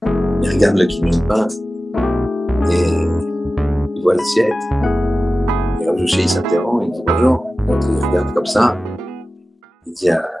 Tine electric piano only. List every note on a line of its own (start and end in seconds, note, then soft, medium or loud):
0.02 1.91 A3 medium
0.02 1.91 B3 medium
0.02 1.92 E4 medium
0.07 1.93 G#4 medium
1.94 2.58 A3 medium
1.94 2.59 D#4 medium
1.94 2.59 F4 medium
1.94 2.03 F#4 medium
2.03 2.63 G4 medium
2.57 4.77 G#3 medium
2.57 4.78 C#4 medium
2.57 4.79 D4 medium
2.62 4.80 G#4 medium
4.19 4.48 B5 medium
4.51 4.80 G#5 medium
4.81 7.33 A3 medium
4.81 7.34 B3 medium
4.81 7.34 E4 medium
4.81 5.13 F#5 medium
4.86 7.35 G#4 medium
7.68 10.19 G#3 medium
7.68 10.19 B3 medium
7.68 10.19 E4 medium
7.72 10.19 F#4 medium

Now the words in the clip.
il regarde le quignon de pain et il voit l'assiette. Et Rabjouché, il s'interrompt, il dit bonjour. L'autre, il regarde comme ça. Il dit ah,